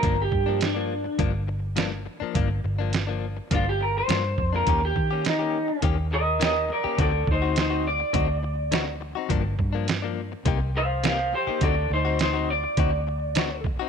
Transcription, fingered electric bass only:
X:1
M:4/4
L:1/16
Q:1/4=104
K:Gm
V:1 name="Fingered electric bass" clef=bass
G,,,2 G,,6 G,,,6- G,,, z | G,,,2 G,,,6 G,,,4 G,,2 F,,2 | E,,2 E,6 E,,6- E,, z | D,,2 D,,6 D,,8 |
G,,,2 G,,6 C,,6- C,, z | D,,2 D,,6 D,,8 |]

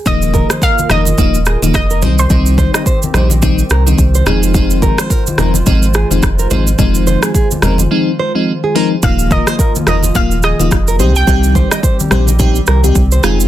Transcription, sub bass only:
X:1
M:4/4
L:1/16
Q:"Swing 16ths" 1/4=107
K:Fm
V:1 name="Sub bass" clef=bass
E,,,3 z3 F,,,2 E,,,3 E,,, F,,,2 C,,2 | C,,3 z3 B,,,4 C,,2 C,,2 F,,,2- | F,,,3 z3 F,,,2 A,,,3 F,,, F,,,2 A,,,2 | F,,,3 z3 F,,,2 z8 |
E,,,3 z3 F,,,2 E,,,3 E,,, F,,,2 C,,2 | C,,3 z3 B,,,4 C,,2 C,,2 F,,,2 |]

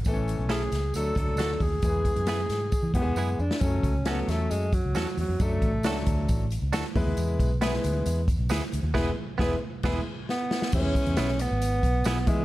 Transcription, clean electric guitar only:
X:1
M:4/4
L:1/16
Q:1/4=135
K:Emix
V:1 name="Clean electric guitar"
z4 [CEA] z6 z [DFA] z3 | z4 [B,EG] z6 z [B,EG] z3 | z4 [CFA] z6 z [CFA] z3 | z4 [DFA] z6 z [DFA] z3 |
z4 [B,EG] z6 z [B,EG] z3 | [B,EG]2 z2 [B,EG]2 z2 [B,EG]2 z6 | z4 [B,EG] z6 z [B,EG] z3 |]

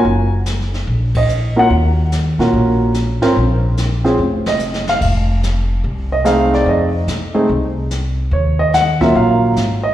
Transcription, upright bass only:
X:1
M:4/4
L:1/8
Q:"Swing" 1/4=145
K:Ebdor
V:1 name="Upright bass" clef=bass
G,,,4 B,,,4 | E,,3 B,, B,,,3 A,,, | B,,,4 F,,,4 | F,,,4 C,,4 |
F,,2 C,2 C,,4 | E,,4 B,,,2 A,,,2 |]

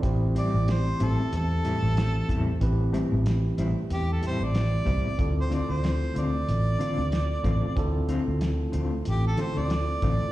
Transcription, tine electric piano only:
X:1
M:4/4
L:1/8
Q:"Swing 16ths" 1/4=93
K:Am
V:1 name="Tine electric piano"
[CEGc]8 | [CEGB]8 | [CEFA]8 | [CEFA]4- [CEFA] [CEFA]3 |]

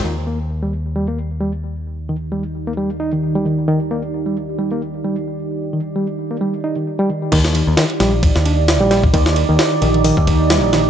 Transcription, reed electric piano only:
X:1
M:4/4
L:1/16
Q:"Swing 16ths" 1/4=132
K:Eb
V:1 name="Reed electric piano" clef=bass
E, z B, z2 G, z2 G, B, z2 G, z3 | z2 E, z G, z2 B, G, z E E,2 G, E,2 | E, z B, z2 G, z2 G, B, z2 G, z3 | z2 E, z G, z2 B, G, z E E,2 G, E,2 |
E, z E,2 E, z G, z3 D z2 G, G, z | E, z2 E,3 E, E, E, z3 G,2 E, z |]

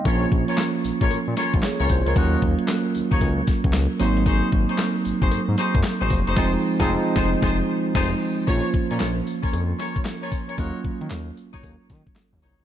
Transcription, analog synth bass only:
X:1
M:4/4
L:1/16
Q:"Swing 16ths" 1/4=114
K:Bbm
V:1 name="Analog synth bass" clef=bass
B,,,2 B,,, z3 B,,, B,,, B,, B,, z B,,, z D,, C,, D,, | E,,2 E,, z3 E,, E,, D,,2 z D,, D,, z A,,,2- | A,,,2 A,,, z3 A,,, A,,, A,, A,, z G,, z A,,, F,,, G,,, | F,,,2 z F,,,2 z F,,,2 F,,,2 z2 F,,,2 z2 |
B,,, z B,, B,, B,,,2 z2 F,,2 z6 | E,, z E, E, E,,2 z2 E,, z E, z2 E,, C,, D,, |]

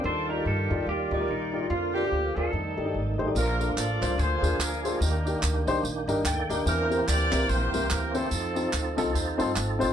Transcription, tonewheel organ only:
X:1
M:4/4
L:1/8
Q:"Swing" 1/4=145
K:Bb
V:1 name="Tonewheel organ"
z8 | z8 | z8 | z6 [Adg] [DG]- |
[DG] z6 z | z8 |]
V:2 name="Tonewheel organ"
[E,G,Fd]8 | [C,D,F,B,F]4 [E,G,A,E]4 | [F,B,_D=DF]4 [F,B,_D=D_A]4 | [E,B,DG]8 |
[=E,B,CG]8 | [F,CEA]8 |]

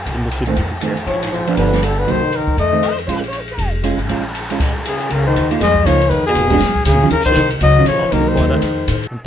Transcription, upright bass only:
X:1
M:4/4
L:1/8
Q:"Swing" 1/4=238
K:Bbm
V:1 name="Upright bass" clef=bass
C,,4 F,,4 | B,,,4 =G,,,4 | C,,3 z F,,4 | B,,,4 F,,,3 A,,, |
B,,,4 z4 | [K:Db] D,,2 E,,2 F,,2 D,,2 | F,,2 F,,,2 B,,,2 =D,,2 | E,,2 C,,2 D,,2 B,,, z |
C,,2 E,,2 F,,2 =A,,2 |]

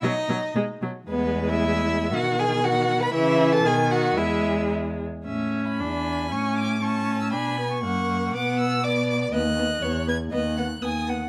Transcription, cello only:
X:1
M:2/4
L:1/8
Q:1/4=118
K:E
V:1 name="Cello" clef=bass
B,, B,, B,, B,, | E,,4 | B,,4 | C,2 B,,2 |
E,,3 z | [K:A] A,,2 E,,2 | A,,4 | B,,2 F,,2 |
B,,4 | [K:Bmix] D,,2 E,,2 | D,,2 D,,2 |]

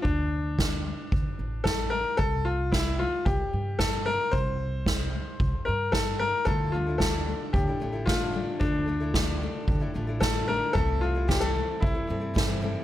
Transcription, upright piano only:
X:1
M:4/4
L:1/16
Q:1/4=112
K:Dm
V:1 name="Upright piano"
D12 A2 B2 | A2 F2 E2 F2 G4 A2 B2 | c8- c2 B2 A2 B2 | A2 F2 A4 G4 F4 |
D12 A2 B2 | A2 F2 G A3 E8 |]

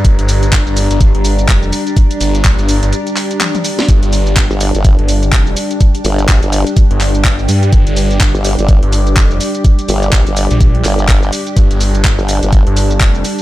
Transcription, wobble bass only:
X:1
M:4/4
L:1/16
Q:"Swing 16ths" 1/4=125
K:Gm
V:1 name="Wobble bass" clef=bass
z16 | z16 | z4 z G,,,2 G,,,2 z6 z | z2 G,,,2 B,,, G,,,2 z8 z |
z4 z G,,,2 G,,,2 z6 z | z2 G,,,2 B,,, G,,,2 z3 G,,,4 z2 | z4 z G,,,2 G,,,2 z6 z |]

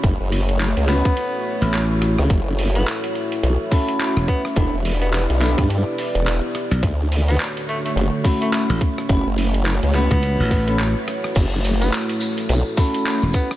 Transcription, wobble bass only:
X:1
M:4/4
L:1/16
Q:"Swing 16ths" 1/4=106
K:F#m
V:1 name="Wobble bass" clef=bass
F,,, F,,,4 C,,2 z8 C,, | F,,,4 z4 B,,, z6 z | E,,, E,,,4 B,,,2 =G,,2 z2 E,,,2 z3 | D,,4 z4 F,,, z6 z |
F,,, F,,,4 C,,2 z8 z | F,,,4 z4 B,,, z6 z |]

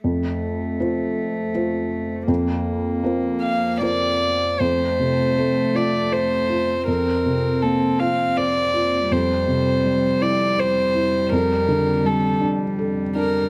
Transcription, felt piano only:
X:1
M:3/4
L:1/8
Q:1/4=80
K:F
V:1 name="Felt piano"
F,,2 [A,Fc]2 [A,Fc]2 | F,,2 [B,Fc]2 [B,Fc]2 | F,, C, A, F c F | F,, C, B, F c F |
F,, C, G, E c E | F,, D, G, D A D |]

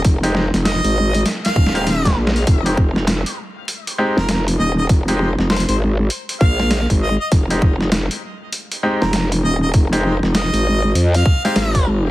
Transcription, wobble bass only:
X:1
M:4/4
L:1/16
Q:"Swing 16ths" 1/4=99
K:Fm
V:1 name="Wobble bass" clef=bass
F,,,3 F,,,2 A,,,3 z2 E,,,4 B,,,2 | F,,,2 F,,,3 z6 F,,,3 E,,,2 | F,,,3 F,,,2 A,,,3 z2 B,,,3 A,,,2 z | F,,,2 F,,,3 z6 F,,,3 E,,,2 |
F,,,3 F,,,2 A,,,3 F,,2 z2 A,,,4 |]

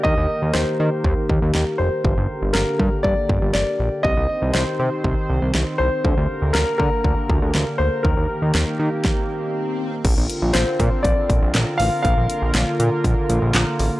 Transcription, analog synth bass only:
X:1
M:4/4
L:1/16
Q:1/4=120
K:Bb
V:1 name="Analog synth bass" clef=bass
E,, E,, z E,, E,, z E, z E,, z E,, E,, E,, z F,,, z | G,,, G,,, z G,,, G,,, z G,, z G,,, z G,,, G,,, G,,, z B,,, z | C,, C,, z C,, C,, z C, z C,, z C,, C,, C,, z C,, z | D,, D,, z D,, D,, z D, z D,, z D,, D,, D,, z D,, z |
E,, E,, z E,, E,, z E, z8 z | B,,, B,,, z B,,, B,,, z B,, z B,,, z B,,, B,,, B,,, z A,,, z | B,,, B,,, z B,,, B,,, z B,, z B,,, z B,,, B,,, B,,, z A,,, z |]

